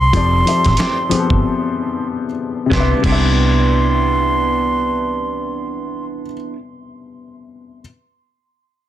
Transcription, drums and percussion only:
0.13 kick, closed hi-hat
0.47 closed hi-hat
0.65 kick, snare, closed hi-hat
0.77 snare, closed hi-hat
1.11 closed hi-hat
1.30 kick
2.71 kick, snare
3.04 kick, crash

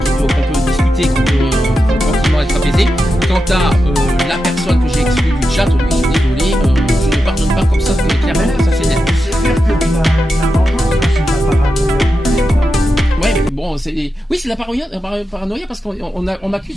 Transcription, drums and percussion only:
0.06 open hi-hat, shaker
0.18 shaker
0.30 kick, clap, claves, shaker
0.54 open hi-hat, shaker
0.67 shaker
0.79 kick, claves, shaker
1.03 mid tom, open hi-hat, shaker
1.16 mid tom, claves, shaker
1.27 kick, clap, shaker
1.52 open hi-hat, shaker
1.64 mid tom, claves, shaker
1.76 kick, shaker
2.01 open hi-hat, claves, shaker
2.13 shaker
2.25 kick, clap, shaker
2.49 open hi-hat, claves, shaker
2.62 shaker
2.74 kick, shaker
2.86 clap, claves
2.98 mid tom, open hi-hat, shaker
3.11 mid tom, shaker
3.23 kick, clap, shaker
3.35 claves
3.47 open hi-hat, shaker
3.60 mid tom, shaker
3.71 kick, claves, shaker
3.96 open hi-hat, shaker
4.08 shaker
4.20 clap, claves, shaker
4.33 snare
4.45 snare, open hi-hat, shaker
4.57 snare, claves, shaker
4.69 kick, claves, shaker
4.94 mid tom, open hi-hat, shaker
5.06 mid tom, shaker
5.18 kick, clap, claves, shaker
5.42 open hi-hat, shaker
5.55 mid tom, claves, shaker
5.67 kick, shaker
5.91 open hi-hat, shaker
6.04 claves, shaker
6.15 kick, clap, shaker
6.40 open hi-hat, claves, shaker
6.52 shaker
6.64 kick, shaker
6.77 clap
6.89 mid tom, open hi-hat, claves, shaker
7.01 mid tom, shaker
7.13 kick, clap, shaker
7.25 claves
7.37 open hi-hat, shaker
7.50 mid tom, shaker
7.62 kick, shaker
7.74 claves
7.86 open hi-hat, shaker
7.99 shaker
8.10 kick, clap, claves, shaker
8.35 open hi-hat, shaker
8.47 shaker
8.59 kick, claves, shaker
8.84 mid tom, open hi-hat, shaker
8.96 mid tom, claves, shaker
9.08 kick, clap, shaker
9.32 open hi-hat, shaker
9.45 mid tom, claves, shaker
9.57 kick, shaker
9.81 open hi-hat, claves, shaker
9.94 shaker
10.05 kick, clap, shaker
10.30 open hi-hat, claves, shaker
10.42 shaker
10.54 kick, shaker
10.67 clap, claves
10.79 mid tom, open hi-hat, shaker
10.91 mid tom, shaker
11.03 kick, clap, shaker
11.16 claves
11.28 open hi-hat, shaker
11.40 mid tom, shaker
11.52 kick, claves, shaker
11.76 open hi-hat, shaker
11.89 shaker
12.01 kick, clap, claves, shaker
12.25 open hi-hat, shaker
12.38 claves, shaker
12.49 kick, claves, shaker
12.74 mid tom, open hi-hat, shaker
12.86 mid tom, shaker
12.98 kick, clap, claves, shaker
13.23 open hi-hat, shaker
13.35 mid tom, claves, shaker

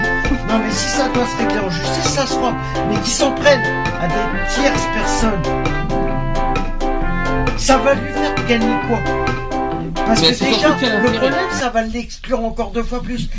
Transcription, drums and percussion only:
0.04 closed hi-hat
0.25 kick, cross-stick
0.49 closed hi-hat
0.93 closed hi-hat
1.15 kick, cross-stick
1.39 closed hi-hat
1.84 closed hi-hat
2.05 kick, cross-stick
2.30 closed hi-hat
2.75 closed hi-hat
2.95 kick, cross-stick
3.20 closed hi-hat
3.64 closed hi-hat
3.85 kick, cross-stick
4.10 closed hi-hat
4.55 closed hi-hat
4.75 kick, cross-stick
5.00 open hi-hat
5.20 hi-hat pedal
5.44 closed hi-hat
5.65 kick, cross-stick
5.90 closed hi-hat
6.35 closed hi-hat
6.56 kick, cross-stick
6.81 closed hi-hat
7.25 closed hi-hat
7.47 kick, cross-stick
7.72 closed hi-hat
8.16 closed hi-hat
8.37 kick, cross-stick
8.61 closed hi-hat
9.06 closed hi-hat
9.27 kick, cross-stick
9.52 closed hi-hat
9.96 closed hi-hat
10.17 kick, cross-stick
10.42 closed hi-hat
10.86 closed hi-hat
11.07 kick, cross-stick
11.32 closed hi-hat

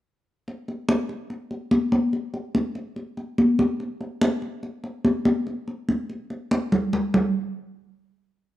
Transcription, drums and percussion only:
0.48 high conga
0.68 high conga
0.89 high conga
1.09 high conga
1.30 high conga
1.51 high conga
1.71 high conga
1.92 high conga
2.13 high conga
2.34 high conga
2.55 high conga
2.75 high conga
2.96 high conga
3.17 high conga
3.38 high conga
3.59 high conga
3.80 high conga
4.01 high conga
4.21 high conga
4.42 high conga
4.63 high conga
4.84 high conga
5.05 high conga
5.25 high conga
5.47 high conga
5.68 high conga
5.89 high conga
6.10 high conga
6.30 high conga
6.51 high conga
6.72 low conga
6.93 low conga
7.14 low conga

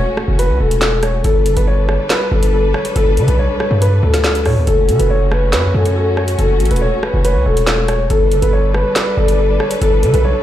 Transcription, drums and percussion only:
0.17 cross-stick
0.39 closed hi-hat
0.71 closed hi-hat
0.82 snare, clap, closed hi-hat
1.03 cross-stick, closed hi-hat
1.24 closed hi-hat
1.46 closed hi-hat
1.57 closed hi-hat
1.89 cross-stick
2.10 snare, clap, closed hi-hat
2.43 closed hi-hat
2.74 cross-stick
2.85 closed hi-hat
2.96 closed hi-hat
3.17 closed hi-hat
3.28 closed hi-hat
3.60 cross-stick
3.82 closed hi-hat
4.14 snare, closed hi-hat
4.24 snare, clap, closed hi-hat
4.35 closed hi-hat
4.45 cross-stick, open hi-hat
4.67 closed hi-hat
4.89 closed hi-hat
5.00 closed hi-hat
5.32 cross-stick
5.53 snare, clap, closed hi-hat
5.86 closed hi-hat
6.17 cross-stick
6.28 closed hi-hat
6.39 closed hi-hat
6.60 closed hi-hat
6.65 closed hi-hat
6.71 closed hi-hat
6.76 closed hi-hat
7.03 cross-stick
7.25 closed hi-hat
7.57 closed hi-hat
7.67 snare, clap, closed hi-hat
7.88 cross-stick, closed hi-hat
8.10 closed hi-hat
8.32 closed hi-hat
8.42 closed hi-hat
8.74 cross-stick
8.96 snare, clap, closed hi-hat
9.28 closed hi-hat
9.60 cross-stick
9.71 closed hi-hat
9.82 closed hi-hat
10.03 closed hi-hat
10.14 closed hi-hat

